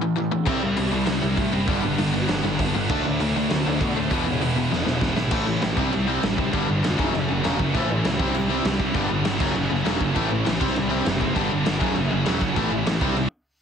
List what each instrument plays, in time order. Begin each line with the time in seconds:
0.01 overdriven electric guitar A2 E3
0.16 overdriven electric guitar A2 E3
0.31 overdriven electric guitar A2 E3
0.46 picked electric bass C2, overdriven electric guitar C3 G3 C4, distorted electric guitar E4, kick, crash
0.61 picked electric bass C2, overdriven electric guitar C3 G3
0.77 picked electric bass C2, overdriven electric guitar C3 G3, open hi-hat
0.92 picked electric bass C2, overdriven electric guitar C3 G3
1.06 picked electric bass C2, overdriven electric guitar C3 G3, snare, open hi-hat
1.22 picked electric bass C2, overdriven electric guitar C3 G3
1.36 picked electric bass A2, overdriven electric guitar C3 G3, kick, open hi-hat
1.51 picked electric bass F#1, overdriven electric guitar C3 G3, distorted electric guitar C4 E4
1.68 picked electric bass G1, overdriven electric guitar G2 D3 G3, distorted electric guitar B3 D4, kick, open hi-hat
1.82 picked electric bass G1, overdriven electric guitar G2 D3
1.98 picked electric bass G1, overdriven electric guitar G2 D3, open hi-hat
2.13 overdriven electric guitar G2 D3
2.28 picked electric bass G1, overdriven electric guitar G2 D3, snare, open hi-hat
2.44 picked electric bass G1, overdriven electric guitar G2 D3
2.59 picked electric bass G1, overdriven electric guitar G2 D3, kick, open hi-hat
2.75 picked electric bass G1, overdriven electric guitar G2 D3, distorted electric guitar G3 B3 D4
2.89 picked electric bass D2, overdriven electric guitar D3 A3 D4, distorted electric guitar F#3, kick, crash
3.05 picked electric bass D2, overdriven electric guitar D3 A3
3.20 picked electric bass D2, overdriven electric guitar D3 A3, open hi-hat
3.35 picked electric bass D2, overdriven electric guitar D3 A3
3.50 picked electric bass D2, overdriven electric guitar D3 A3, snare, open hi-hat
3.66 picked electric bass D2, overdriven electric guitar D3 A3
3.81 picked electric bass B2, overdriven electric guitar D3 A3, kick, open hi-hat
3.96 picked electric bass D2, overdriven electric guitar D3 A3, distorted electric guitar F#3 D4
4.11 picked electric bass E1, overdriven electric guitar E2 B2 E3, distorted electric guitar G#3 B3 E4, kick, open hi-hat
4.25 picked electric bass E1, overdriven electric guitar E2 B2
4.41 picked electric bass E1, overdriven electric guitar E2 B2, open hi-hat
4.56 overdriven electric guitar E2 B2
4.71 picked electric bass E1, overdriven electric guitar E2 B2, snare
4.85 picked electric bass E1, overdriven electric guitar E2 B2, snare
5.01 picked electric bass E1, overdriven electric guitar E2 B2, kick, snare
5.15 picked electric bass G#1, overdriven electric guitar E2 B2, distorted electric guitar E3 G#3 B3 E4, snare
5.31 picked electric bass A1, overdriven electric guitar A2 E3 A3, distorted electric guitar C#4 E4, kick, crash
5.47 picked electric bass A1, overdriven electric guitar A2 E3
5.62 picked electric bass A1, overdriven electric guitar A2 E3, snare, crash
5.77 picked electric bass C2, overdriven electric guitar C3 G3 C4, distorted electric guitar E4, kick
5.92 picked electric bass C2, overdriven electric guitar C3 G3, crash
6.07 overdriven electric guitar C3 G3 C4
6.22 picked electric bass A1, overdriven electric guitar C3 G3, snare, crash
6.38 overdriven electric guitar C3 G3, distorted electric guitar C4 E4, kick
6.53 picked electric bass G1, overdriven electric guitar G2 D3 G3, distorted electric guitar B3 D4, kick, crash
6.69 picked electric bass G1, overdriven electric guitar G2 D3
6.83 picked electric bass F1, overdriven electric guitar G2 D3, snare, crash
6.98 picked electric bass F#1, overdriven electric guitar F#2 C#3 F#3, distorted electric guitar A3 C#4, kick
7.14 picked electric bass F#1, overdriven electric guitar F#2 C#3, crash
7.29 picked electric bass F#1, overdriven electric guitar F#2 C#3
7.44 picked electric bass E1, overdriven electric guitar F#2 C#3 F#3, snare, crash
7.58 picked electric bass F#1, overdriven electric guitar F#2 C#3, distorted electric guitar F#3 A3 C#4, kick
7.74 picked electric bass A1, overdriven electric guitar A2 E3 A3, distorted electric guitar C#4 E4, kick, crash
7.89 picked electric bass A1, overdriven electric guitar A2 E3
8.04 picked electric bass C#2, overdriven electric guitar A2 E3, snare, crash
8.19 picked electric bass C2, overdriven electric guitar C3 G3 C4, distorted electric guitar E4, kick
8.34 picked electric bass C2, overdriven electric guitar C3 G3, crash
8.50 overdriven electric guitar C3 G3 C4
8.65 picked electric bass C2, overdriven electric guitar C3 G3, snare, crash
8.79 overdriven electric guitar C3 G3, distorted electric guitar C4 E4, kick
8.94 picked electric bass G1, overdriven electric guitar G2 D3 G3, distorted electric guitar B3 D4, kick, crash
9.10 picked electric bass G1, overdriven electric guitar G2 D3
9.25 picked electric bass G1, overdriven electric guitar G2 D3, snare, crash
9.40 picked electric bass F#1, overdriven electric guitar F#2 C#3 F#3, distorted electric guitar A3 C#4, kick, crash
9.55 picked electric bass F#1, overdriven electric guitar F#2 C#3, crash
9.70 picked electric bass F#1, overdriven electric guitar F#2 C#3
9.85 picked electric bass E1, overdriven electric guitar F#2 C#3 F#3, snare, crash
10.01 picked electric bass F#1, overdriven electric guitar F#2 C#3, distorted electric guitar F#3 A3 C#4, kick
10.15 picked electric bass A1, overdriven electric guitar A2 E3 A3, distorted electric guitar C#4 E4, kick, crash
10.31 picked electric bass A1, overdriven electric guitar A2 E3
10.45 picked electric bass A1, overdriven electric guitar A2 E3, snare, crash
10.60 picked electric bass C2, overdriven electric guitar C3 G3 C4, distorted electric guitar E4, kick, crash
10.76 picked electric bass C2, overdriven electric guitar C3 G3, crash
10.90 overdriven electric guitar C3 G3 C4
11.05 picked electric bass F#1, overdriven electric guitar C3 G3, snare, crash
11.20 overdriven electric guitar C3 G3, distorted electric guitar C4 E4, kick
11.35 picked electric bass G1, overdriven electric guitar G2 D3 G3, distorted electric guitar B3 D4, kick, crash
11.50 picked electric bass G1, overdriven electric guitar G2 D3
11.65 picked electric bass G1, overdriven electric guitar G2 D3, snare, crash
11.80 picked electric bass F#1, overdriven electric guitar F#2 C#3 F#3, distorted electric guitar A3 C#4, kick
11.95 picked electric bass F#1, overdriven electric guitar F#2 C#3, crash
12.11 picked electric bass F#1, overdriven electric guitar F#2 C#3
12.26 picked electric bass E1, overdriven electric guitar F#2 C#3 F#3, snare, crash
12.40 picked electric bass F#1, overdriven electric guitar F#2 C#3, distorted electric guitar F#3 A3 C#4, kick
12.56 picked electric bass A1, overdriven electric guitar A2 E3 A3, distorted electric guitar C#4 E4, kick, crash
12.71 picked electric bass A1, overdriven electric guitar A2 E3
12.86 picked electric bass A1, overdriven electric guitar A2 E3, snare, crash
13.01 picked electric bass C2, overdriven electric guitar C3 G3 C4, distorted electric guitar E4, kick
13.16 picked electric bass C2, overdriven electric guitar C3 G3, crash